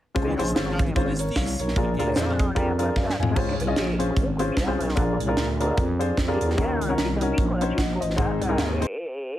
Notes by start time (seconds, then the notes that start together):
0.15 C#2 C#3 C#4 F4 G#4 C5, kick, closed hi-hat
0.38 A#1 C#4 F4 G#4 C5, closed hi-hat
0.55 G#1 C#4 F4 G#4 C5, snare, closed hi-hat
0.79 kick, closed hi-hat
0.95 G#1 C#4 F4 G#4 C5, kick, closed hi-hat
1.19 A#4 C#5, closed hi-hat
1.36 C2 C#5 F5, kick, snare, closed hi-hat
1.59 B1 A#4 C#5, closed hi-hat
1.68 snare
1.76 A#1 A#2 D4 F4 G#4 A#4, kick, closed hi-hat
1.99 D2 D4 F4 G#4 A#4, closed hi-hat
2.16 F2 D4 F4 G#4 C5, snare, closed hi-hat
2.39 kick, closed hi-hat
2.55 F2 D4 F4 G#4 A#4, kick, closed hi-hat
2.78 D4 F4 G#4 A#4, closed hi-hat
2.96 F#2 D5 F5, kick, snare
3.10 snare
3.19 F2 F5 G#5, floor tom
3.35 C#2 C#3 C#4 F4 G#4 C5, kick, crash
3.60 C2, closed hi-hat
3.67 C#4 F4 G#4 D#5
3.76 A#1, snare, closed hi-hat
3.99 C#4 F4 G#4 C5, closed hi-hat
4.17 G#1, kick, closed hi-hat
4.39 C#4 F4 G#4 C5, closed hi-hat
4.57 C2, kick, snare, closed hi-hat
4.67 C#4 F4 G#4 C5
4.80 B1, closed hi-hat
4.89 snare
4.95 A#1 A#2 D4 F4 G#4 A#4, kick, closed hi-hat
5.20 C2, closed hi-hat
5.27 D4 F4 G#4 A#4
5.37 D2, snare, closed hi-hat
5.60 D4 F4 G#4 A#4, closed hi-hat
5.78 F2, kick, closed hi-hat
5.99 D4 F4 G#4 C5, closed hi-hat
6.17 F2, kick, snare, closed hi-hat
6.28 D4 F4 G#4 A#4
6.41 E2, closed hi-hat
6.50 snare
6.57 D#2 D#3 C#4 D#4 F#4 A#4, kick, closed hi-hat
6.81 C#2, closed hi-hat
6.88 C#4 D#4 F#4 A#4
6.98 C2, snare, closed hi-hat
7.21 C#4 D#4 F#4 A#4, closed hi-hat
7.38 A#1, kick, closed hi-hat
7.61 C#4 D#4 F#4 C5, closed hi-hat
7.78 A#1 D#5 F#5, kick, snare, closed hi-hat
8.01 A1 C5 D#5, closed hi-hat
8.10 snare
8.17 G#1 G#2 C4 D#4 G#4 C5, kick, closed hi-hat
8.42 C2, closed hi-hat
8.49 C4 D#4 G#4 A#4
8.58 D#2, snare, closed hi-hat
8.80 C4 D#4 G#4 C5, closed hi-hat